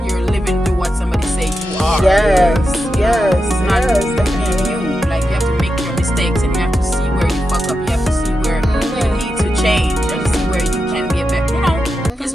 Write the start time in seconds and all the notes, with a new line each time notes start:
Already playing: A#1
0.00 A#3 A#4
0.09 closed hi-hat
0.28 F#1 G#3 G#4, kick
0.47 F#3 F#4, closed hi-hat
0.66 F#1, kick, closed hi-hat
0.85 A#3 A#4, closed hi-hat
0.95 A#1
1.14 F#1 G#3 G#4, kick
1.22 F#3 F#4, finger snap, snare, closed hi-hat, reverse cymbal
1.42 closed hi-hat
1.47 closed hi-hat
1.52 closed hi-hat
1.56 closed hi-hat
1.61 closed hi-hat
1.80 F#1 A#3 A#4, kick, open hi-hat
1.99 D#1 D#3 D#4 A#4 D#5 F#5 D#6, kick, closed hi-hat, impact
2.18 F#3, closed hi-hat
2.37 D#3 A#3 A#4, closed hi-hat
2.56 D#1 A#3, kick
2.66 C#4 C#5
2.74 D#3, finger snap, snare, closed hi-hat
2.84 C4 C5
2.94 D#1, kick, closed hi-hat
3.04 A#3 A#4
3.13 A#3, closed hi-hat
3.32 A#1 G#3 G#4 D#5, kick
3.50 D#3 F#3 F#4, closed hi-hat
3.70 D#1 F#3, kick, closed hi-hat
3.76 closed hi-hat
3.82 closed hi-hat
3.89 A#1 D#3 A#3 A#4, closed hi-hat
3.95 closed hi-hat
4.01 closed hi-hat
4.08 A#3
4.18 D#1 G#3 G#4, kick
4.26 D#3 F#3 F#4, finger snap, snare, closed hi-hat
4.37 A#1
4.46 closed hi-hat
4.51 D#1, closed hi-hat
4.58 closed hi-hat
4.64 A#3, closed hi-hat
4.84 D#5
5.02 A#1 A#2 C#4 C#5 C6, kick, closed hi-hat
5.21 C#3, closed hi-hat
5.41 C2 A#2 A#3 A#4, closed hi-hat
5.59 A#1 F3, kick
5.69 C#4 C#5
5.78 A#2, finger snap, snare, closed hi-hat
5.89 C4 C5
5.97 A#1, kick, closed hi-hat
6.08 A#3 A#4
6.17 F3, closed hi-hat
6.35 F#1 G#3 C4 G#4, kick
6.54 F#2 F#3 F#4 G#4 F#5 A#5, closed hi-hat
6.73 F#1 C#3, kick, closed hi-hat
6.92 F#2 A#3 A#4, closed hi-hat
7.03 A#1
7.12 F#3
7.21 F#1 G#3 G#4, kick
7.30 F#2 F#3 F#4, finger snap, snare, closed hi-hat
7.49 closed hi-hat
7.54 closed hi-hat
7.59 closed hi-hat
7.64 closed hi-hat
7.69 F#3, closed hi-hat
7.87 F#1 A#3 A#4, kick, open hi-hat
8.06 D#1 D#3 D#4 A#4 D#5 D#6, kick, closed hi-hat
8.25 F#3, closed hi-hat
8.44 D#3 A#3 A#4, closed hi-hat
8.63 D#1 A#3, kick
8.74 C#4 C#5
8.82 D#3, finger snap, snare, closed hi-hat
8.92 C4 C5
9.01 D#1, kick, closed hi-hat
9.11 A#3 A#4
9.21 A#3, closed hi-hat
9.39 A#1 G#3 G#4 D#5, kick
9.58 D#3 F#3 F#4, closed hi-hat
9.77 D#1 F#3, kick, closed hi-hat
9.84 closed hi-hat
9.90 closed hi-hat
9.96 A#1 D#3 A#3 A#4, closed hi-hat
10.03 closed hi-hat
10.09 closed hi-hat
10.15 A#3
10.25 D#1 G#3 G#4, kick
10.33 D#3 F#3 F#4, finger snap, snare, closed hi-hat
10.44 A#1
10.53 closed hi-hat
10.58 D#1, closed hi-hat
10.66 closed hi-hat
10.72 A#3, closed hi-hat
10.91 D#5
11.10 A#1 A#2 C#4 A#4 C#5 C6, kick, closed hi-hat
11.29 C#3, closed hi-hat
11.48 C2 A#2 A#3 A#4, closed hi-hat
11.67 A#1 F3, kick
11.77 C#4 C#5
11.85 A#2, finger snap, snare, closed hi-hat
11.96 C4 C5
12.05 A#1, kick, closed hi-hat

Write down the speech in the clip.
you're living through what somebody say you are. Yes, You know, yes, it's not yes, you definitely. being you. Like you have to make your mistakes, and you have to see where you fuck up. You have to see where you Mhm. need to change, and Mm-hmm. see where you can be a better. You know, because